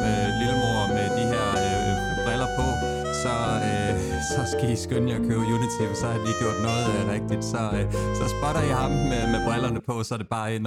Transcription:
Already playing: nylon-string guitar C4 G4 B4, harmonica F#5
0.02 upright bass A1, nylon-string guitar A3
0.26 harmonica G5
0.45 nylon-string guitar C4 G4 B4
0.87 upright bass D2, nylon-string guitar D3 C4 F#4 B4, harmonica F#5
1.10 nylon-string guitar C4 F#4 B4
1.32 harmonica D5
1.52 nylon-string guitar C#4 F#4 B4, harmonica F#5
1.73 upright bass G1, nylon-string guitar G3
1.98 harmonica G5
2.16 nylon-string guitar C#4 F#4 B4
2.40 harmonica F#5
2.59 upright bass D2, nylon-string guitar D3
2.81 nylon-string guitar C#4 F#4 B4
3.04 harmonica E5
3.44 upright bass D2, nylon-string guitar D3 C4 F#4 A#4, harmonica F#5
3.88 nylon-string guitar C4 F#4 A#4
4.11 harmonica G5
4.29 upright bass F2, nylon-string guitar F3 D#4 A4 D5
4.52 nylon-string guitar D#4 A4 D5
4.94 nylon-string guitar D4 A4 C5
5.14 upright bass A#1, nylon-string guitar A#3
5.39 harmonica A#4
5.79 nylon-string guitar D4 A4 C5
5.99 upright bass F2, nylon-string guitar F3
6.05 harmonica C5
6.25 harmonica D#5
6.43 nylon-string guitar D4 A4 C5
6.67 harmonica F5
6.86 upright bass A1, nylon-string guitar A3 E4 G4 C5, harmonica C5
7.30 nylon-string guitar E4 G4 C5
7.71 upright bass G#1, nylon-string guitar G#3 F#4 A#4 C5
7.93 nylon-string guitar F#4 A#4 C5, harmonica C5
8.57 upright bass G1, nylon-string guitar G3 C4 F4 A#4
8.61 harmonica D5
8.81 harmonica F5
9.22 nylon-string guitar C4 F4 A#4, harmonica G5
9.42 upright bass D2, nylon-string guitar D3
9.48 harmonica D5

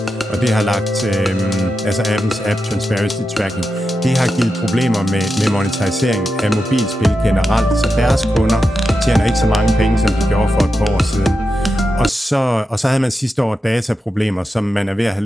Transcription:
Already playing: ambient pad A2 A3 G4 A4 C5 D5 E5
0.08 cross-stick, closed hi-hat
0.21 cross-stick, closed hi-hat
0.34 closed hi-hat
0.47 closed hi-hat
0.60 closed hi-hat
0.73 closed hi-hat
0.86 closed hi-hat
1.00 closed hi-hat
1.13 closed hi-hat
1.26 cross-stick, closed hi-hat
1.39 closed hi-hat
1.52 closed hi-hat
1.59 closed hi-hat
1.79 closed hi-hat
1.92 closed hi-hat
2.05 closed hi-hat
2.18 cross-stick, closed hi-hat
2.31 cross-stick, closed hi-hat
2.44 closed hi-hat
2.51 closed hi-hat
2.58 closed hi-hat
2.64 closed hi-hat
2.71 closed hi-hat
2.84 ambient pad F3, closed hi-hat
2.97 closed hi-hat
3.10 ambient pad C4, closed hi-hat
3.36 ambient pad A4, cross-stick, closed hi-hat
3.50 closed hi-hat
3.63 closed hi-hat
3.89 closed hi-hat
4.02 closed hi-hat
4.15 closed hi-hat
4.19 closed hi-hat
4.22 closed hi-hat
4.25 cross-stick, closed hi-hat
4.29 closed hi-hat
4.32 closed hi-hat
4.35 closed hi-hat
4.38 cross-stick, closed hi-hat
4.42 closed hi-hat
4.55 closed hi-hat
4.68 closed hi-hat
4.81 closed hi-hat
4.94 ambient pad C3, closed hi-hat
5.07 closed hi-hat
5.18 ambient pad D5, closed hi-hat
5.24 closed hi-hat
5.27 closed hi-hat
5.31 closed hi-hat
5.34 closed hi-hat
5.37 closed hi-hat
5.40 closed hi-hat
5.44 ambient pad F4, cross-stick, closed hi-hat
5.60 ambient pad A#4, closed hi-hat
5.65 closed hi-hat
5.69 closed hi-hat
5.73 closed hi-hat
5.78 closed hi-hat
5.82 closed hi-hat
5.86 closed hi-hat
6.00 closed hi-hat
6.13 closed hi-hat
6.26 closed hi-hat
6.39 cross-stick, closed hi-hat
6.52 cross-stick, closed hi-hat
6.65 closed hi-hat
6.79 closed hi-hat
6.92 closed hi-hat
7.05 analog synth bass A1, ambient pad A2, synth arpeggio sound A3, soft synth lead E5, kick, closed hi-hat
7.16 ambient pad A3
7.31 synth arpeggio sound G3
7.43 synth arpeggio sound G3, ambient pad G4, finger snap, closed hi-hat
7.50 ambient pad C5
7.57 soft synth lead D5, closed hi-hat
7.65 ambient pad G5
7.71 synth arpeggio sound D4
7.84 synth arpeggio sound A3, soft synth lead D5, finger snap, cross-stick
7.90 closed hi-hat
7.97 synth arpeggio sound A4
8.03 soft synth lead D5
8.10 soft synth lead C5, kick, closed hi-hat
8.23 synth arpeggio sound A3, finger snap
8.36 synth arpeggio sound E4, kick
8.49 synth arpeggio sound A3, soft synth lead D5, closed hi-hat
8.63 kick, closed hi-hat
8.76 synth arpeggio sound G3, finger snap
8.79 finger snap
8.82 finger snap
8.86 synth arpeggio sound G3, soft synth lead E5, finger snap, kick, cross-stick
9.02 finger snap, closed hi-hat
9.15 synth arpeggio sound D4, soft synth lead G5, kick, closed hi-hat
9.29 synth arpeggio sound A3, finger snap
9.42 synth arpeggio sound A4
9.55 finger snap
9.68 synth arpeggio sound A3, closed hi-hat
9.81 synth arpeggio sound E4
9.94 synth arpeggio sound A3
10.08 cross-stick, closed hi-hat
10.21 synth arpeggio sound G3, closed hi-hat
10.34 synth arpeggio sound G3
10.60 synth arpeggio sound D4, kick, closed hi-hat
10.73 synth arpeggio sound A3, closed hi-hat
10.86 synth arpeggio sound A4, finger snap
11.00 kick, cross-stick
11.13 synth arpeggio sound A3, closed hi-hat
11.26 analog synth bass F1, ambient pad F3, synth arpeggio sound E4, soft synth lead G5, kick, closed hi-hat
11.39 synth arpeggio sound A3
11.43 ambient pad C4
11.65 synth arpeggio sound G3, finger snap, closed hi-hat
11.79 synth arpeggio sound G3, soft synth lead F5, closed hi-hat
11.94 ambient pad A4
12.05 synth arpeggio sound D4, finger snap, cross-stick

